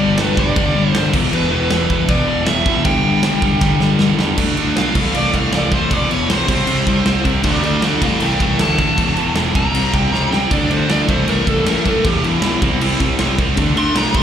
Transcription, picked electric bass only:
0.01 0.14 G1 medium
0.19 0.32 G1 loud
0.37 0.51 G1 medium
0.57 0.70 G1 loud
0.76 0.89 G1 medium
0.95 1.08 G1 loud
1.14 1.27 E1 loud
1.35 1.48 E1 loud
1.53 1.66 E1 loud
1.72 1.85 E1 medium
1.90 2.04 E1 medium
2.09 2.23 E1 medium
2.29 2.42 E1 medium
2.47 2.61 E1 loud
2.66 2.80 E1 loud
2.85 2.99 G1 loud
3.05 3.18 G1 medium
3.23 3.37 G1 medium
3.42 3.56 G1 medium
3.62 3.75 G1 medium
3.81 3.94 G1 medium
4.01 4.14 G1 loud
4.19 4.33 E2 loud
4.38 4.51 D2 medium
4.58 4.70 D2 medium
4.77 4.90 B1 medium
4.95 5.08 C2 medium
5.15 5.28 C2 medium
5.34 5.47 C2 medium
5.53 5.79 C2 medium
5.91 6.04 E1 loud
6.10 6.23 E1 medium
6.28 6.42 B1 medium
6.49 6.62 C2 medium
6.66 6.80 C2 medium
6.87 7.00 C2 medium
7.05 7.44 C2 medium
7.44 7.57 D2 loud
7.63 7.76 D2 medium
7.83 7.96 D2 medium
8.02 8.15 C2 medium
8.21 8.34 C2 medium
8.40 8.53 C2 medium
8.60 8.86 D2 medium
8.98 9.11 E1 loud
9.16 9.30 E1 medium
9.36 9.49 E1 medium
9.55 9.68 C2 medium
9.74 9.87 C2 medium
9.93 10.06 C2 medium
10.12 10.38 C#2 medium
10.51 10.64 D2 medium
10.70 10.83 D2 medium
10.89 11.02 D2 medium
11.09 11.22 C2 medium
11.28 11.41 C2 loud
11.47 11.60 C2 medium
11.65 11.91 F#2 loud
12.05 12.17 E1 loud
12.23 12.36 E1 medium
12.42 12.55 B1 medium
12.62 12.75 C2 medium
12.81 12.94 C2 medium
13.00 13.13 C2 medium
13.20 13.57 C2 medium
13.57 13.70 D2 loud
13.76 13.89 D2 loud
13.95 14.08 B1 medium
14.15 14.22 C2 medium

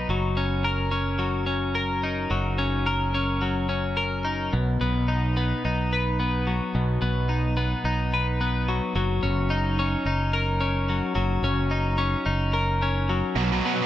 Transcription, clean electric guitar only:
0.00 0.40 D#4 soft
0.10 1.18 F#3 medium
0.37 0.90 C#4 medium
0.64 1.74 A#4 medium
0.91 1.45 C#4 medium
1.19 2.29 F#3 medium
1.46 2.57 C#4 soft
1.75 2.85 A#4 medium
2.03 3.42 D#4 medium
2.31 3.40 F#3 medium
2.58 3.13 C#4 medium
2.86 3.96 A#4 medium
3.14 3.68 C#4 medium
3.42 4.53 F#3 medium
3.69 4.53 C#4 medium
3.97 4.53 A#4 medium
4.25 4.53 D#4 medium
4.53 5.91 B2 medium
4.81 5.36 B3 medium
5.08 5.65 D#4 medium
5.37 6.18 B3 medium
5.65 7.29 D#4 medium
5.93 7.30 B4 medium
6.20 7.00 B3 medium
6.47 8.68 F#3 soft
6.75 8.13 B2 medium
7.02 7.56 B3 medium
7.29 7.85 D#4 medium
7.57 8.40 B3 medium
7.85 9.26 D#4 medium
8.14 8.96 B4 medium
8.41 8.96 B3 medium
8.69 8.95 F#3 medium
8.96 10.89 F#3 medium
9.23 9.78 C#4 medium
9.50 10.06 D#4 medium
9.79 10.59 C#4 medium
10.06 11.44 D#4 medium
10.33 11.71 A#4 medium
10.61 11.43 C#4 medium
10.89 11.14 F#3 medium
11.15 12.54 F#3 medium
11.44 11.97 C#4 medium
11.71 12.25 D#4 medium
11.98 12.81 C#4 medium
12.26 13.36 D#4 medium
12.53 13.37 A#4 medium
12.82 13.37 C#4 medium
13.09 13.37 F#3 medium
13.37 13.85 B2 medium
13.65 13.85 B3 medium

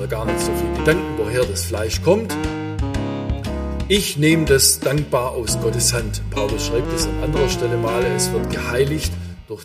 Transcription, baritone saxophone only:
0.28 0.74 F3 medium
0.79 1.40 D#3 medium
2.29 2.76 D#3 medium
2.82 3.43 C#3 medium
6.36 6.55 C#3 medium
6.54 6.86 D3 medium
6.85 7.05 E3 loud
7.03 7.35 D#3 medium
7.36 7.56 F#3 loud
7.54 7.87 F3 medium
7.88 8.50 F#3 medium

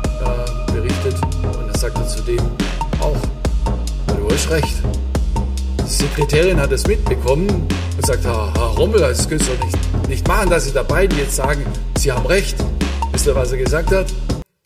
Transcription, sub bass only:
0.04 0.67 F1 loud
0.68 1.52 F2 loud
1.53 2.37 F1 loud
2.38 3.43 F1 loud
3.45 4.07 A#1 loud
4.09 4.92 C#2 loud
4.94 5.77 C2 loud
5.79 6.62 G#1 loud
6.64 6.84 A#1 loud
6.85 7.48 C#2 loud
7.49 8.33 F2 loud
8.34 9.18 D#2 loud
9.19 9.60 G#1 loud
9.62 10.24 F2 loud
10.26 10.88 D#1 loud
10.89 11.73 F#1 loud
11.75 12.58 F1 loud
12.60 13.43 C#2 loud
13.45 13.65 D#1 loud
13.66 14.10 F1 loud
14.10 14.28 E1 loud
14.30 14.42 G#1 loud

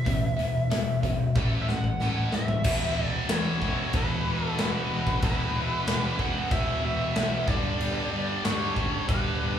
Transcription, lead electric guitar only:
0.00 1.61 E5 medium
1.62 1.68 E5 medium
1.69 2.34 F#5 medium
2.35 3.05 E5 loud
3.05 3.34 D5 loud
3.33 3.92 C#5 medium
3.96 4.46 B4 medium
4.46 4.60 A4 medium
4.61 5.20 B4 loud
5.24 6.23 B4 loud
6.21 6.51 F#5 loud
6.52 6.84 E5 loud
6.85 7.51 E5 medium
7.48 8.44 D5 loud
8.45 9.08 C#5 medium
9.08 9.58 B4 medium

